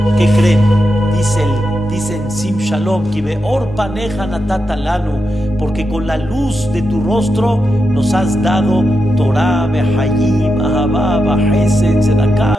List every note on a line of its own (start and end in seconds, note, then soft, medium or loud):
0.00 1.81 G#1 medium
0.00 1.81 G#2 medium
0.00 1.85 B4 medium
1.81 12.55 G#1 medium
1.81 12.55 G#2 medium
1.81 12.55 B3 medium
1.81 12.55 G#4 medium
3.32 12.55 D#4 medium
4.89 12.55 G#4 medium
6.00 12.55 D#5 medium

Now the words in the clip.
¿qué creen? Dice, el, dice en Sim Shalom, or paneja natata lanu, porque con la luz de tu rostro nos has dado Torah, Behayim, Ahabá, Bahesed, Tzedakah,